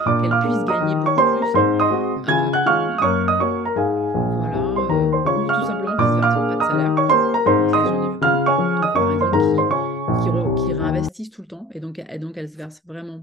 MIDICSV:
0, 0, Header, 1, 2, 480
1, 0, Start_track
1, 0, Key_signature, -5, "major"
1, 0, Tempo, 371058
1, 1025, Time_signature, 4, 2, 24, 8
1, 14341, End_track
2, 0, Start_track
2, 0, Title_t, "Grand piano"
2, 0, Program_c, 0, 0
2, 75, Note_on_c, 0, 46, 68
2, 86, Note_on_c, 0, 86, 74
2, 98, Note_on_c, 0, 74, 67
2, 101, Note_on_c, 0, 62, 40
2, 346, Note_off_c, 0, 86, 0
2, 355, Note_off_c, 0, 62, 0
2, 376, Note_off_c, 0, 74, 0
2, 402, Note_on_c, 0, 89, 81
2, 421, Note_on_c, 0, 77, 62
2, 422, Note_on_c, 0, 86, 61
2, 479, Note_off_c, 0, 46, 0
2, 563, Note_on_c, 0, 62, 46
2, 567, Note_on_c, 0, 58, 43
2, 573, Note_on_c, 0, 68, 40
2, 801, Note_off_c, 0, 89, 0
2, 822, Note_off_c, 0, 62, 0
2, 825, Note_off_c, 0, 58, 0
2, 830, Note_off_c, 0, 68, 0
2, 849, Note_off_c, 0, 77, 0
2, 850, Note_off_c, 0, 86, 0
2, 882, Note_on_c, 0, 87, 80
2, 903, Note_on_c, 0, 82, 64
2, 905, Note_on_c, 0, 75, 65
2, 1041, Note_on_c, 0, 51, 73
2, 1065, Note_on_c, 0, 67, 44
2, 1282, Note_off_c, 0, 87, 0
2, 1318, Note_off_c, 0, 67, 0
2, 1330, Note_off_c, 0, 82, 0
2, 1332, Note_off_c, 0, 75, 0
2, 1371, Note_on_c, 0, 85, 82
2, 1387, Note_on_c, 0, 73, 70
2, 1442, Note_off_c, 0, 51, 0
2, 1498, Note_off_c, 0, 85, 0
2, 1506, Note_on_c, 0, 58, 54
2, 1518, Note_off_c, 0, 73, 0
2, 1521, Note_on_c, 0, 67, 60
2, 1523, Note_on_c, 0, 61, 49
2, 1526, Note_on_c, 0, 84, 96
2, 1540, Note_on_c, 0, 72, 68
2, 1770, Note_off_c, 0, 58, 0
2, 1781, Note_off_c, 0, 67, 0
2, 1782, Note_off_c, 0, 61, 0
2, 1786, Note_off_c, 0, 84, 0
2, 1818, Note_off_c, 0, 72, 0
2, 1839, Note_on_c, 0, 82, 76
2, 1853, Note_on_c, 0, 70, 54
2, 1971, Note_off_c, 0, 82, 0
2, 1991, Note_off_c, 0, 70, 0
2, 1993, Note_on_c, 0, 44, 82
2, 2009, Note_on_c, 0, 84, 85
2, 2019, Note_on_c, 0, 60, 43
2, 2028, Note_on_c, 0, 72, 80
2, 2268, Note_off_c, 0, 84, 0
2, 2274, Note_off_c, 0, 60, 0
2, 2303, Note_off_c, 0, 72, 0
2, 2323, Note_on_c, 0, 87, 84
2, 2337, Note_on_c, 0, 84, 72
2, 2341, Note_on_c, 0, 75, 72
2, 2398, Note_off_c, 0, 44, 0
2, 2458, Note_on_c, 0, 56, 53
2, 2463, Note_on_c, 0, 60, 46
2, 2471, Note_on_c, 0, 66, 65
2, 2722, Note_off_c, 0, 87, 0
2, 2724, Note_off_c, 0, 56, 0
2, 2728, Note_off_c, 0, 60, 0
2, 2734, Note_off_c, 0, 66, 0
2, 2768, Note_off_c, 0, 84, 0
2, 2769, Note_off_c, 0, 75, 0
2, 2948, Note_on_c, 0, 49, 86
2, 2956, Note_on_c, 0, 92, 101
2, 2973, Note_on_c, 0, 65, 57
2, 2976, Note_on_c, 0, 80, 81
2, 3221, Note_off_c, 0, 92, 0
2, 3230, Note_off_c, 0, 65, 0
2, 3257, Note_off_c, 0, 80, 0
2, 3278, Note_on_c, 0, 90, 93
2, 3297, Note_on_c, 0, 78, 77
2, 3355, Note_off_c, 0, 49, 0
2, 3411, Note_off_c, 0, 90, 0
2, 3433, Note_off_c, 0, 78, 0
2, 3439, Note_on_c, 0, 56, 49
2, 3439, Note_on_c, 0, 61, 51
2, 3441, Note_on_c, 0, 65, 52
2, 3448, Note_on_c, 0, 89, 95
2, 3453, Note_on_c, 0, 85, 83
2, 3457, Note_on_c, 0, 77, 70
2, 3699, Note_off_c, 0, 56, 0
2, 3700, Note_off_c, 0, 61, 0
2, 3701, Note_off_c, 0, 65, 0
2, 3777, Note_off_c, 0, 89, 0
2, 3811, Note_off_c, 0, 85, 0
2, 3813, Note_off_c, 0, 77, 0
2, 3860, Note_on_c, 0, 87, 86
2, 3898, Note_on_c, 0, 42, 72
2, 3907, Note_on_c, 0, 85, 86
2, 3924, Note_off_c, 0, 87, 0
2, 3930, Note_on_c, 0, 73, 67
2, 3931, Note_on_c, 0, 58, 49
2, 4176, Note_off_c, 0, 85, 0
2, 4188, Note_off_c, 0, 58, 0
2, 4213, Note_off_c, 0, 73, 0
2, 4243, Note_on_c, 0, 87, 86
2, 4253, Note_on_c, 0, 75, 66
2, 4309, Note_off_c, 0, 42, 0
2, 4374, Note_off_c, 0, 87, 0
2, 4387, Note_on_c, 0, 58, 38
2, 4391, Note_off_c, 0, 75, 0
2, 4396, Note_on_c, 0, 61, 36
2, 4400, Note_on_c, 0, 66, 45
2, 4402, Note_on_c, 0, 85, 74
2, 4421, Note_on_c, 0, 73, 61
2, 4651, Note_off_c, 0, 58, 0
2, 4657, Note_off_c, 0, 61, 0
2, 4660, Note_off_c, 0, 66, 0
2, 4664, Note_off_c, 0, 85, 0
2, 4699, Note_off_c, 0, 73, 0
2, 4727, Note_on_c, 0, 82, 67
2, 4739, Note_on_c, 0, 70, 52
2, 4856, Note_off_c, 0, 82, 0
2, 4861, Note_on_c, 0, 44, 62
2, 4871, Note_on_c, 0, 80, 65
2, 4874, Note_off_c, 0, 70, 0
2, 4886, Note_on_c, 0, 77, 57
2, 4888, Note_on_c, 0, 68, 56
2, 5271, Note_off_c, 0, 44, 0
2, 5358, Note_on_c, 0, 46, 52
2, 5360, Note_on_c, 0, 34, 57
2, 5713, Note_off_c, 0, 46, 0
2, 5714, Note_off_c, 0, 34, 0
2, 5852, Note_on_c, 0, 48, 54
2, 5859, Note_on_c, 0, 36, 52
2, 5953, Note_off_c, 0, 80, 0
2, 6099, Note_off_c, 0, 77, 0
2, 6100, Note_off_c, 0, 68, 0
2, 6161, Note_on_c, 0, 84, 63
2, 6184, Note_on_c, 0, 72, 48
2, 6202, Note_off_c, 0, 48, 0
2, 6206, Note_off_c, 0, 36, 0
2, 6292, Note_off_c, 0, 84, 0
2, 6316, Note_off_c, 0, 72, 0
2, 6320, Note_on_c, 0, 51, 59
2, 6325, Note_on_c, 0, 39, 54
2, 6333, Note_on_c, 0, 82, 69
2, 6355, Note_on_c, 0, 70, 50
2, 6590, Note_off_c, 0, 82, 0
2, 6625, Note_off_c, 0, 70, 0
2, 6630, Note_on_c, 0, 84, 57
2, 6643, Note_on_c, 0, 72, 53
2, 6674, Note_off_c, 0, 51, 0
2, 6677, Note_off_c, 0, 39, 0
2, 6765, Note_off_c, 0, 84, 0
2, 6785, Note_off_c, 0, 72, 0
2, 6792, Note_on_c, 0, 49, 65
2, 6810, Note_on_c, 0, 85, 83
2, 6815, Note_on_c, 0, 65, 49
2, 6822, Note_on_c, 0, 73, 70
2, 7068, Note_off_c, 0, 85, 0
2, 7071, Note_off_c, 0, 65, 0
2, 7098, Note_off_c, 0, 73, 0
2, 7103, Note_on_c, 0, 89, 85
2, 7112, Note_on_c, 0, 77, 57
2, 7112, Note_on_c, 0, 85, 62
2, 7197, Note_off_c, 0, 49, 0
2, 7264, Note_on_c, 0, 56, 44
2, 7267, Note_on_c, 0, 61, 43
2, 7272, Note_on_c, 0, 68, 52
2, 7509, Note_off_c, 0, 89, 0
2, 7528, Note_off_c, 0, 56, 0
2, 7530, Note_off_c, 0, 61, 0
2, 7533, Note_off_c, 0, 68, 0
2, 7553, Note_off_c, 0, 77, 0
2, 7553, Note_off_c, 0, 85, 0
2, 7596, Note_on_c, 0, 87, 60
2, 7613, Note_on_c, 0, 75, 55
2, 7728, Note_off_c, 0, 87, 0
2, 7738, Note_on_c, 0, 46, 73
2, 7749, Note_on_c, 0, 86, 78
2, 7750, Note_off_c, 0, 75, 0
2, 7756, Note_on_c, 0, 74, 59
2, 7766, Note_on_c, 0, 62, 48
2, 8015, Note_off_c, 0, 86, 0
2, 8024, Note_off_c, 0, 62, 0
2, 8044, Note_off_c, 0, 74, 0
2, 8053, Note_on_c, 0, 89, 90
2, 8063, Note_on_c, 0, 77, 72
2, 8069, Note_on_c, 0, 86, 68
2, 8148, Note_off_c, 0, 46, 0
2, 8215, Note_on_c, 0, 58, 43
2, 8216, Note_on_c, 0, 62, 48
2, 8227, Note_on_c, 0, 68, 53
2, 8463, Note_off_c, 0, 89, 0
2, 8481, Note_off_c, 0, 58, 0
2, 8482, Note_off_c, 0, 62, 0
2, 8490, Note_off_c, 0, 68, 0
2, 8507, Note_off_c, 0, 77, 0
2, 8511, Note_off_c, 0, 86, 0
2, 8542, Note_on_c, 0, 87, 81
2, 8551, Note_on_c, 0, 82, 66
2, 8552, Note_on_c, 0, 75, 58
2, 8689, Note_on_c, 0, 51, 80
2, 8718, Note_on_c, 0, 67, 52
2, 8948, Note_off_c, 0, 87, 0
2, 8977, Note_off_c, 0, 67, 0
2, 8991, Note_off_c, 0, 82, 0
2, 8992, Note_off_c, 0, 75, 0
2, 9018, Note_on_c, 0, 85, 83
2, 9029, Note_on_c, 0, 73, 73
2, 9102, Note_off_c, 0, 51, 0
2, 9157, Note_off_c, 0, 85, 0
2, 9169, Note_on_c, 0, 58, 57
2, 9175, Note_on_c, 0, 67, 53
2, 9177, Note_off_c, 0, 73, 0
2, 9179, Note_on_c, 0, 61, 52
2, 9179, Note_on_c, 0, 84, 105
2, 9198, Note_on_c, 0, 72, 72
2, 9437, Note_off_c, 0, 58, 0
2, 9441, Note_off_c, 0, 67, 0
2, 9444, Note_off_c, 0, 61, 0
2, 9449, Note_off_c, 0, 84, 0
2, 9485, Note_off_c, 0, 72, 0
2, 9497, Note_on_c, 0, 82, 88
2, 9516, Note_on_c, 0, 70, 60
2, 9636, Note_off_c, 0, 82, 0
2, 9648, Note_on_c, 0, 44, 91
2, 9659, Note_on_c, 0, 84, 82
2, 9660, Note_off_c, 0, 70, 0
2, 9667, Note_on_c, 0, 72, 77
2, 9676, Note_on_c, 0, 60, 56
2, 9929, Note_off_c, 0, 84, 0
2, 9936, Note_off_c, 0, 60, 0
2, 9959, Note_off_c, 0, 72, 0
2, 10003, Note_on_c, 0, 87, 92
2, 10008, Note_on_c, 0, 84, 61
2, 10018, Note_on_c, 0, 75, 69
2, 10062, Note_off_c, 0, 44, 0
2, 10138, Note_on_c, 0, 60, 56
2, 10141, Note_on_c, 0, 54, 48
2, 10154, Note_on_c, 0, 68, 60
2, 10400, Note_off_c, 0, 87, 0
2, 10403, Note_off_c, 0, 60, 0
2, 10405, Note_off_c, 0, 54, 0
2, 10415, Note_off_c, 0, 68, 0
2, 10440, Note_off_c, 0, 84, 0
2, 10446, Note_off_c, 0, 75, 0
2, 10626, Note_on_c, 0, 49, 83
2, 10640, Note_on_c, 0, 89, 107
2, 10662, Note_on_c, 0, 65, 50
2, 10663, Note_on_c, 0, 77, 82
2, 10901, Note_off_c, 0, 89, 0
2, 10915, Note_off_c, 0, 65, 0
2, 10938, Note_off_c, 0, 77, 0
2, 10948, Note_on_c, 0, 85, 93
2, 10958, Note_on_c, 0, 80, 73
2, 10964, Note_on_c, 0, 73, 69
2, 11032, Note_off_c, 0, 49, 0
2, 11097, Note_on_c, 0, 53, 46
2, 11101, Note_on_c, 0, 61, 51
2, 11110, Note_on_c, 0, 68, 44
2, 11352, Note_off_c, 0, 85, 0
2, 11362, Note_off_c, 0, 53, 0
2, 11365, Note_off_c, 0, 61, 0
2, 11372, Note_off_c, 0, 68, 0
2, 11395, Note_off_c, 0, 80, 0
2, 11398, Note_off_c, 0, 73, 0
2, 11416, Note_on_c, 0, 87, 86
2, 11438, Note_on_c, 0, 75, 57
2, 11556, Note_off_c, 0, 87, 0
2, 11569, Note_on_c, 0, 42, 60
2, 11570, Note_on_c, 0, 54, 40
2, 11578, Note_on_c, 0, 61, 42
2, 11581, Note_off_c, 0, 75, 0
2, 11584, Note_on_c, 0, 85, 88
2, 11588, Note_on_c, 0, 58, 51
2, 11588, Note_on_c, 0, 70, 37
2, 11597, Note_on_c, 0, 73, 65
2, 11837, Note_off_c, 0, 54, 0
2, 11843, Note_off_c, 0, 61, 0
2, 11850, Note_off_c, 0, 70, 0
2, 11851, Note_off_c, 0, 58, 0
2, 11852, Note_off_c, 0, 85, 0
2, 11885, Note_off_c, 0, 73, 0
2, 11909, Note_on_c, 0, 84, 69
2, 11926, Note_on_c, 0, 72, 63
2, 11983, Note_off_c, 0, 42, 0
2, 12044, Note_off_c, 0, 84, 0
2, 12053, Note_on_c, 0, 51, 41
2, 12060, Note_on_c, 0, 44, 71
2, 12065, Note_off_c, 0, 72, 0
2, 12072, Note_on_c, 0, 56, 42
2, 12073, Note_on_c, 0, 82, 82
2, 12077, Note_on_c, 0, 68, 46
2, 12083, Note_on_c, 0, 60, 37
2, 12087, Note_on_c, 0, 70, 59
2, 12320, Note_off_c, 0, 51, 0
2, 12334, Note_off_c, 0, 56, 0
2, 12337, Note_off_c, 0, 68, 0
2, 12337, Note_off_c, 0, 82, 0
2, 12342, Note_off_c, 0, 60, 0
2, 12370, Note_off_c, 0, 70, 0
2, 12391, Note_on_c, 0, 84, 72
2, 12397, Note_on_c, 0, 72, 54
2, 12469, Note_off_c, 0, 44, 0
2, 12525, Note_off_c, 0, 84, 0
2, 12541, Note_off_c, 0, 72, 0
2, 12543, Note_on_c, 0, 49, 55
2, 12557, Note_on_c, 0, 85, 77
2, 12562, Note_on_c, 0, 65, 35
2, 12570, Note_on_c, 0, 73, 47
2, 12571, Note_on_c, 0, 80, 49
2, 12821, Note_off_c, 0, 65, 0
2, 12951, Note_off_c, 0, 49, 0
2, 13034, Note_on_c, 0, 46, 56
2, 13036, Note_on_c, 0, 34, 64
2, 13390, Note_off_c, 0, 46, 0
2, 13392, Note_off_c, 0, 34, 0
2, 13513, Note_on_c, 0, 48, 59
2, 13516, Note_on_c, 0, 36, 52
2, 13777, Note_off_c, 0, 85, 0
2, 13871, Note_off_c, 0, 48, 0
2, 13873, Note_off_c, 0, 36, 0
2, 13948, Note_off_c, 0, 73, 0
2, 13948, Note_off_c, 0, 80, 0
2, 13977, Note_on_c, 0, 39, 59
2, 13979, Note_on_c, 0, 51, 60
2, 14341, Note_off_c, 0, 39, 0
2, 14341, Note_off_c, 0, 51, 0
2, 14341, End_track
0, 0, End_of_file